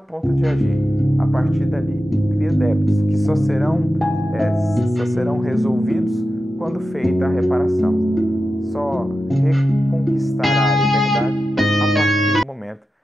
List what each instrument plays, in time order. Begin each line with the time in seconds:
0.23 felt piano C#2
0.61 felt piano G#2
0.99 felt piano C#3
1.36 felt piano E3
2.12 felt piano G#2
2.50 felt piano G#1
2.88 felt piano G#2
3.25 felt piano C#3
3.63 felt piano E3
4.01 felt piano G#5
4.39 felt piano G#2 E5
4.77 felt piano B2
5.14 felt piano F#3
5.52 felt piano A3
5.90 felt piano E4
6.66 felt piano F#3
7.03 felt piano F#2
7.41 felt piano F#3
7.79 felt piano A3
8.17 felt piano E4
8.92 felt piano F#3
9.30 felt piano C#3
9.69 felt piano G#3
10.07 felt piano E4
10.44 felt piano C#3, lead electric guitar G#4
10.83 felt piano G#3
11.20 felt piano E4
11.58 felt piano G#2, lead electric guitar D#5
11.96 felt piano G#3, lead electric guitar C#5
12.34 felt piano E4, lead electric guitar B4